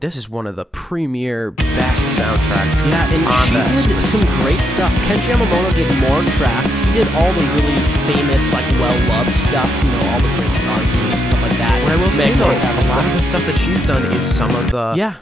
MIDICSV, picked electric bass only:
0, 0, Header, 1, 2, 480
1, 0, Start_track
1, 0, Key_signature, 6, "major"
1, 0, Tempo, 373367
1, 2070, Time_signature, 4, 2, 24, 8
1, 18918, End_track
2, 0, Start_track
2, 0, Title_t, "Picked electric bass"
2, 0, Program_c, 0, 34
2, 2069, Note_on_c, 0, 39, 91
2, 2231, Note_off_c, 0, 39, 0
2, 2307, Note_on_c, 0, 39, 89
2, 2470, Note_off_c, 0, 39, 0
2, 2547, Note_on_c, 0, 49, 83
2, 2709, Note_off_c, 0, 49, 0
2, 2792, Note_on_c, 0, 39, 89
2, 2952, Note_off_c, 0, 39, 0
2, 3036, Note_on_c, 0, 39, 97
2, 3195, Note_off_c, 0, 39, 0
2, 3264, Note_on_c, 0, 39, 89
2, 3427, Note_off_c, 0, 39, 0
2, 3511, Note_on_c, 0, 51, 87
2, 3672, Note_off_c, 0, 51, 0
2, 3744, Note_on_c, 0, 37, 86
2, 3907, Note_off_c, 0, 37, 0
2, 3993, Note_on_c, 0, 37, 103
2, 4153, Note_off_c, 0, 37, 0
2, 4232, Note_on_c, 0, 37, 87
2, 4392, Note_off_c, 0, 37, 0
2, 4470, Note_on_c, 0, 47, 91
2, 4631, Note_off_c, 0, 47, 0
2, 4714, Note_on_c, 0, 37, 88
2, 4873, Note_off_c, 0, 37, 0
2, 4951, Note_on_c, 0, 37, 104
2, 5111, Note_off_c, 0, 37, 0
2, 5198, Note_on_c, 0, 37, 86
2, 5355, Note_off_c, 0, 37, 0
2, 5429, Note_on_c, 0, 49, 94
2, 5590, Note_off_c, 0, 49, 0
2, 5672, Note_on_c, 0, 35, 88
2, 5832, Note_off_c, 0, 35, 0
2, 5903, Note_on_c, 0, 35, 102
2, 6066, Note_off_c, 0, 35, 0
2, 6152, Note_on_c, 0, 35, 93
2, 6312, Note_off_c, 0, 35, 0
2, 6390, Note_on_c, 0, 44, 92
2, 6550, Note_off_c, 0, 44, 0
2, 6635, Note_on_c, 0, 35, 92
2, 6794, Note_off_c, 0, 35, 0
2, 6869, Note_on_c, 0, 35, 92
2, 7029, Note_off_c, 0, 35, 0
2, 7097, Note_on_c, 0, 35, 92
2, 7262, Note_off_c, 0, 35, 0
2, 7341, Note_on_c, 0, 47, 91
2, 7504, Note_off_c, 0, 47, 0
2, 7581, Note_on_c, 0, 39, 88
2, 7744, Note_off_c, 0, 39, 0
2, 7821, Note_on_c, 0, 37, 97
2, 7984, Note_off_c, 0, 37, 0
2, 8059, Note_on_c, 0, 37, 85
2, 8222, Note_off_c, 0, 37, 0
2, 8301, Note_on_c, 0, 47, 90
2, 8464, Note_off_c, 0, 47, 0
2, 8536, Note_on_c, 0, 37, 80
2, 8701, Note_off_c, 0, 37, 0
2, 8793, Note_on_c, 0, 37, 101
2, 8951, Note_off_c, 0, 37, 0
2, 9027, Note_on_c, 0, 37, 86
2, 9188, Note_off_c, 0, 37, 0
2, 9268, Note_on_c, 0, 49, 85
2, 9428, Note_off_c, 0, 49, 0
2, 9505, Note_on_c, 0, 38, 87
2, 9666, Note_off_c, 0, 38, 0
2, 9752, Note_on_c, 0, 39, 99
2, 9911, Note_off_c, 0, 39, 0
2, 9983, Note_on_c, 0, 39, 84
2, 10145, Note_off_c, 0, 39, 0
2, 10225, Note_on_c, 0, 49, 90
2, 10386, Note_off_c, 0, 49, 0
2, 10459, Note_on_c, 0, 39, 80
2, 10622, Note_off_c, 0, 39, 0
2, 10708, Note_on_c, 0, 39, 97
2, 10868, Note_off_c, 0, 39, 0
2, 10939, Note_on_c, 0, 39, 94
2, 11102, Note_off_c, 0, 39, 0
2, 11187, Note_on_c, 0, 35, 89
2, 11348, Note_off_c, 0, 35, 0
2, 11417, Note_on_c, 0, 37, 87
2, 11581, Note_off_c, 0, 37, 0
2, 11670, Note_on_c, 0, 37, 96
2, 11830, Note_off_c, 0, 37, 0
2, 11907, Note_on_c, 0, 37, 83
2, 12067, Note_off_c, 0, 37, 0
2, 12146, Note_on_c, 0, 47, 97
2, 12307, Note_off_c, 0, 47, 0
2, 12379, Note_on_c, 0, 37, 80
2, 12542, Note_off_c, 0, 37, 0
2, 12621, Note_on_c, 0, 37, 101
2, 12783, Note_off_c, 0, 37, 0
2, 12863, Note_on_c, 0, 37, 95
2, 13025, Note_off_c, 0, 37, 0
2, 13107, Note_on_c, 0, 49, 94
2, 13268, Note_off_c, 0, 49, 0
2, 13340, Note_on_c, 0, 35, 84
2, 13581, Note_off_c, 0, 35, 0
2, 13586, Note_on_c, 0, 35, 97
2, 13747, Note_off_c, 0, 35, 0
2, 13819, Note_on_c, 0, 35, 87
2, 13982, Note_off_c, 0, 35, 0
2, 14067, Note_on_c, 0, 44, 90
2, 14228, Note_off_c, 0, 44, 0
2, 14302, Note_on_c, 0, 35, 91
2, 14464, Note_off_c, 0, 35, 0
2, 14548, Note_on_c, 0, 35, 98
2, 14709, Note_off_c, 0, 35, 0
2, 14773, Note_on_c, 0, 35, 90
2, 14939, Note_off_c, 0, 35, 0
2, 15028, Note_on_c, 0, 47, 90
2, 15189, Note_off_c, 0, 47, 0
2, 15254, Note_on_c, 0, 32, 88
2, 15420, Note_off_c, 0, 32, 0
2, 15506, Note_on_c, 0, 37, 99
2, 15668, Note_off_c, 0, 37, 0
2, 15747, Note_on_c, 0, 37, 94
2, 15908, Note_off_c, 0, 37, 0
2, 15987, Note_on_c, 0, 47, 93
2, 16149, Note_off_c, 0, 47, 0
2, 16229, Note_on_c, 0, 37, 76
2, 16390, Note_off_c, 0, 37, 0
2, 16474, Note_on_c, 0, 37, 87
2, 16633, Note_off_c, 0, 37, 0
2, 16705, Note_on_c, 0, 37, 88
2, 16868, Note_off_c, 0, 37, 0
2, 16950, Note_on_c, 0, 49, 92
2, 17111, Note_off_c, 0, 49, 0
2, 17191, Note_on_c, 0, 41, 89
2, 17352, Note_off_c, 0, 41, 0
2, 17436, Note_on_c, 0, 30, 91
2, 17644, Note_off_c, 0, 30, 0
2, 17676, Note_on_c, 0, 30, 82
2, 17885, Note_off_c, 0, 30, 0
2, 17918, Note_on_c, 0, 42, 89
2, 18337, Note_off_c, 0, 42, 0
2, 18399, Note_on_c, 0, 39, 92
2, 18607, Note_off_c, 0, 39, 0
2, 18638, Note_on_c, 0, 39, 86
2, 18847, Note_off_c, 0, 39, 0
2, 18877, Note_on_c, 0, 30, 82
2, 18918, Note_off_c, 0, 30, 0
2, 18918, End_track
0, 0, End_of_file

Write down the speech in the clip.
This is one of the premier best soundtracks. Yeah, and she did some great stuff. Kenji Yamamoto did more tracks. He did all the really famous, like well loved stuff. You know, all the Brinstar themes and stuff like that. What I will say Magmor though, Caverns, a lot but of the stuff that she's done is some of the Yeah.